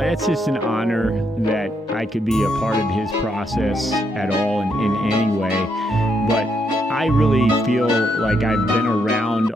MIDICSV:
0, 0, Header, 1, 10, 480
1, 0, Start_track
1, 0, Key_signature, 4, "minor"
1, 0, Tempo, 416089
1, 1212, Time_signature, 3, 2, 24, 8
1, 3140, Tempo, 398142
1, 11292, End_track
2, 0, Start_track
2, 0, Title_t, "Flute"
2, 0, Program_c, 0, 73
2, 2653, Note_on_c, 0, 85, 66
2, 3139, Note_on_c, 0, 80, 58
2, 3157, Note_off_c, 0, 85, 0
2, 3502, Note_off_c, 0, 80, 0
2, 3529, Note_on_c, 0, 81, 48
2, 3629, Note_off_c, 0, 81, 0
2, 3636, Note_on_c, 0, 83, 61
2, 3709, Note_off_c, 0, 83, 0
2, 3866, Note_on_c, 0, 81, 58
2, 3938, Note_off_c, 0, 81, 0
2, 4099, Note_on_c, 0, 80, 62
2, 4171, Note_off_c, 0, 80, 0
2, 4356, Note_on_c, 0, 79, 54
2, 4428, Note_off_c, 0, 79, 0
2, 4586, Note_on_c, 0, 80, 65
2, 4659, Note_off_c, 0, 80, 0
2, 4821, Note_on_c, 0, 78, 47
2, 5054, Note_off_c, 0, 78, 0
2, 5062, Note_on_c, 0, 80, 60
2, 5538, Note_on_c, 0, 85, 64
2, 5556, Note_off_c, 0, 80, 0
2, 6021, Note_off_c, 0, 85, 0
2, 6032, Note_on_c, 0, 80, 61
2, 6111, Note_off_c, 0, 80, 0
2, 6394, Note_on_c, 0, 83, 58
2, 6445, Note_off_c, 0, 83, 0
2, 6510, Note_on_c, 0, 85, 62
2, 6708, Note_off_c, 0, 85, 0
2, 6715, Note_on_c, 0, 83, 61
2, 6964, Note_on_c, 0, 81, 69
2, 6982, Note_off_c, 0, 83, 0
2, 7198, Note_on_c, 0, 80, 62
2, 7216, Note_off_c, 0, 81, 0
2, 7435, Note_on_c, 0, 81, 68
2, 7453, Note_off_c, 0, 80, 0
2, 7655, Note_off_c, 0, 81, 0
2, 7662, Note_on_c, 0, 80, 64
2, 7909, Note_on_c, 0, 81, 72
2, 7927, Note_off_c, 0, 80, 0
2, 8401, Note_on_c, 0, 85, 76
2, 8420, Note_off_c, 0, 81, 0
2, 8764, Note_off_c, 0, 85, 0
2, 8783, Note_on_c, 0, 85, 73
2, 8833, Note_off_c, 0, 85, 0
2, 8888, Note_on_c, 0, 87, 75
2, 8968, Note_off_c, 0, 87, 0
2, 9269, Note_on_c, 0, 88, 66
2, 9368, Note_off_c, 0, 88, 0
2, 9375, Note_on_c, 0, 90, 75
2, 9728, Note_on_c, 0, 88, 67
2, 9746, Note_off_c, 0, 90, 0
2, 9827, Note_off_c, 0, 88, 0
2, 9834, Note_on_c, 0, 90, 71
2, 9906, Note_off_c, 0, 90, 0
2, 10075, Note_on_c, 0, 88, 73
2, 10308, Note_off_c, 0, 88, 0
2, 10316, Note_on_c, 0, 87, 75
2, 10560, Note_on_c, 0, 85, 67
2, 10578, Note_off_c, 0, 87, 0
2, 10796, Note_off_c, 0, 85, 0
2, 10803, Note_on_c, 0, 87, 69
2, 11290, Note_off_c, 0, 87, 0
2, 11292, End_track
3, 0, Start_track
3, 0, Title_t, "Violin section"
3, 0, Program_c, 1, 48
3, 258, Note_on_c, 1, 72, 50
3, 607, Note_off_c, 1, 72, 0
3, 739, Note_on_c, 1, 72, 49
3, 1094, Note_off_c, 1, 72, 0
3, 1718, Note_on_c, 1, 72, 53
3, 2071, Note_off_c, 1, 72, 0
3, 2192, Note_on_c, 1, 72, 47
3, 2551, Note_off_c, 1, 72, 0
3, 3160, Note_on_c, 1, 73, 45
3, 3256, Note_off_c, 1, 73, 0
3, 3615, Note_on_c, 1, 73, 44
3, 3711, Note_off_c, 1, 73, 0
3, 4588, Note_on_c, 1, 75, 44
3, 4684, Note_off_c, 1, 75, 0
3, 5072, Note_on_c, 1, 75, 44
3, 5168, Note_off_c, 1, 75, 0
3, 6018, Note_on_c, 1, 76, 44
3, 6114, Note_off_c, 1, 76, 0
3, 6495, Note_on_c, 1, 76, 44
3, 6591, Note_off_c, 1, 76, 0
3, 7453, Note_on_c, 1, 76, 49
3, 7549, Note_off_c, 1, 76, 0
3, 7944, Note_on_c, 1, 76, 48
3, 8040, Note_off_c, 1, 76, 0
3, 8894, Note_on_c, 1, 76, 51
3, 8990, Note_off_c, 1, 76, 0
3, 9370, Note_on_c, 1, 76, 50
3, 9466, Note_off_c, 1, 76, 0
3, 10326, Note_on_c, 1, 75, 49
3, 10423, Note_off_c, 1, 75, 0
3, 10817, Note_on_c, 1, 75, 47
3, 10914, Note_off_c, 1, 75, 0
3, 11292, End_track
4, 0, Start_track
4, 0, Title_t, "Violin section"
4, 0, Program_c, 2, 48
4, 242, Note_on_c, 2, 68, 45
4, 598, Note_off_c, 2, 68, 0
4, 705, Note_on_c, 2, 68, 46
4, 1076, Note_off_c, 2, 68, 0
4, 1696, Note_on_c, 2, 68, 41
4, 2059, Note_off_c, 2, 68, 0
4, 2191, Note_on_c, 2, 68, 42
4, 2550, Note_off_c, 2, 68, 0
4, 3138, Note_on_c, 2, 68, 38
4, 3235, Note_off_c, 2, 68, 0
4, 3624, Note_on_c, 2, 68, 41
4, 3720, Note_off_c, 2, 68, 0
4, 4586, Note_on_c, 2, 68, 37
4, 4682, Note_off_c, 2, 68, 0
4, 5077, Note_on_c, 2, 68, 40
4, 5173, Note_off_c, 2, 68, 0
4, 6040, Note_on_c, 2, 68, 39
4, 6136, Note_off_c, 2, 68, 0
4, 6514, Note_on_c, 2, 68, 46
4, 6610, Note_off_c, 2, 68, 0
4, 7456, Note_on_c, 2, 69, 39
4, 7552, Note_off_c, 2, 69, 0
4, 7944, Note_on_c, 2, 69, 42
4, 8040, Note_off_c, 2, 69, 0
4, 8902, Note_on_c, 2, 69, 46
4, 8998, Note_off_c, 2, 69, 0
4, 9370, Note_on_c, 2, 69, 47
4, 9466, Note_off_c, 2, 69, 0
4, 10340, Note_on_c, 2, 66, 39
4, 10436, Note_off_c, 2, 66, 0
4, 10816, Note_on_c, 2, 66, 45
4, 10912, Note_off_c, 2, 66, 0
4, 11292, End_track
5, 0, Start_track
5, 0, Title_t, "French horn section"
5, 0, Program_c, 3, 60
5, 2676, Note_on_c, 3, 56, 44
5, 2685, Note_on_c, 3, 64, 42
5, 4063, Note_off_c, 3, 64, 0
5, 4129, Note_on_c, 3, 63, 41
5, 5502, Note_off_c, 3, 56, 0
5, 5531, Note_off_c, 3, 63, 0
5, 5556, Note_on_c, 3, 56, 48
5, 5560, Note_on_c, 3, 64, 45
5, 6952, Note_off_c, 3, 56, 0
5, 6989, Note_on_c, 3, 61, 48
5, 8363, Note_off_c, 3, 64, 0
5, 8425, Note_on_c, 3, 64, 56
5, 9827, Note_off_c, 3, 64, 0
5, 9840, Note_on_c, 3, 59, 55
5, 9845, Note_on_c, 3, 63, 47
5, 9853, Note_off_c, 3, 61, 0
5, 11093, Note_off_c, 3, 63, 0
5, 11292, Note_off_c, 3, 59, 0
5, 11292, End_track
6, 0, Start_track
6, 0, Title_t, "Viola section"
6, 0, Program_c, 4, 48
6, 249, Note_on_c, 4, 63, 49
6, 602, Note_off_c, 4, 63, 0
6, 714, Note_on_c, 4, 63, 49
6, 1081, Note_off_c, 4, 63, 0
6, 1697, Note_on_c, 4, 63, 42
6, 2060, Note_off_c, 4, 63, 0
6, 2190, Note_on_c, 4, 63, 38
6, 2550, Note_off_c, 4, 63, 0
6, 3134, Note_on_c, 4, 64, 36
6, 3231, Note_off_c, 4, 64, 0
6, 3628, Note_on_c, 4, 64, 35
6, 3724, Note_off_c, 4, 64, 0
6, 4589, Note_on_c, 4, 63, 39
6, 4685, Note_off_c, 4, 63, 0
6, 5069, Note_on_c, 4, 63, 35
6, 5165, Note_off_c, 4, 63, 0
6, 6033, Note_on_c, 4, 61, 39
6, 6129, Note_off_c, 4, 61, 0
6, 6511, Note_on_c, 4, 61, 36
6, 6607, Note_off_c, 4, 61, 0
6, 7449, Note_on_c, 4, 61, 41
6, 7545, Note_off_c, 4, 61, 0
6, 7928, Note_on_c, 4, 61, 39
6, 8024, Note_off_c, 4, 61, 0
6, 8897, Note_on_c, 4, 61, 50
6, 8993, Note_off_c, 4, 61, 0
6, 9366, Note_on_c, 4, 61, 45
6, 9463, Note_off_c, 4, 61, 0
6, 10338, Note_on_c, 4, 59, 47
6, 10435, Note_off_c, 4, 59, 0
6, 10825, Note_on_c, 4, 59, 38
6, 10922, Note_off_c, 4, 59, 0
6, 11292, End_track
7, 0, Start_track
7, 0, Title_t, "Bassoon"
7, 0, Program_c, 5, 70
7, 17, Note_on_c, 5, 60, 66
7, 122, Note_off_c, 5, 60, 0
7, 253, Note_on_c, 5, 56, 73
7, 711, Note_off_c, 5, 56, 0
7, 718, Note_on_c, 5, 54, 59
7, 1094, Note_on_c, 5, 52, 58
7, 1111, Note_off_c, 5, 54, 0
7, 1191, Note_off_c, 5, 52, 0
7, 1198, Note_on_c, 5, 52, 60
7, 1596, Note_off_c, 5, 52, 0
7, 1603, Note_on_c, 5, 52, 34
7, 1673, Note_on_c, 5, 51, 49
7, 1691, Note_off_c, 5, 52, 0
7, 2173, Note_off_c, 5, 51, 0
7, 11292, End_track
8, 0, Start_track
8, 0, Title_t, "Cello section"
8, 0, Program_c, 6, 48
8, 0, Note_on_c, 6, 44, 71
8, 152, Note_off_c, 6, 44, 0
8, 1205, Note_on_c, 6, 44, 60
8, 1594, Note_off_c, 6, 44, 0
8, 2673, Note_on_c, 6, 49, 53
8, 3063, Note_off_c, 6, 49, 0
8, 4101, Note_on_c, 6, 48, 61
8, 4504, Note_off_c, 6, 48, 0
8, 5542, Note_on_c, 6, 49, 57
8, 5944, Note_off_c, 6, 49, 0
8, 6974, Note_on_c, 6, 45, 63
8, 7371, Note_off_c, 6, 45, 0
8, 8409, Note_on_c, 6, 45, 64
8, 8808, Note_off_c, 6, 45, 0
8, 9849, Note_on_c, 6, 45, 63
8, 10248, Note_off_c, 6, 45, 0
8, 11292, End_track
9, 0, Start_track
9, 0, Title_t, "Double bass section"
9, 0, Program_c, 7, 48
9, 0, Note_on_c, 7, 32, 63
9, 149, Note_off_c, 7, 32, 0
9, 1193, Note_on_c, 7, 32, 58
9, 1587, Note_off_c, 7, 32, 0
9, 2664, Note_on_c, 7, 37, 57
9, 3038, Note_off_c, 7, 37, 0
9, 4102, Note_on_c, 7, 36, 52
9, 4484, Note_off_c, 7, 36, 0
9, 5549, Note_on_c, 7, 37, 57
9, 5928, Note_off_c, 7, 37, 0
9, 6979, Note_on_c, 7, 33, 58
9, 7354, Note_off_c, 7, 33, 0
9, 8407, Note_on_c, 7, 33, 67
9, 8787, Note_off_c, 7, 33, 0
9, 9842, Note_on_c, 7, 33, 59
9, 10224, Note_off_c, 7, 33, 0
9, 11292, End_track
10, 0, Start_track
10, 0, Title_t, "Drums"
10, 2666, Note_on_c, 9, 81, 33
10, 2781, Note_off_c, 9, 81, 0
10, 11292, End_track
0, 0, End_of_file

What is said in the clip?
it's just an honor that I could be a part of his process at all in, in any way. But I really feel like I've been around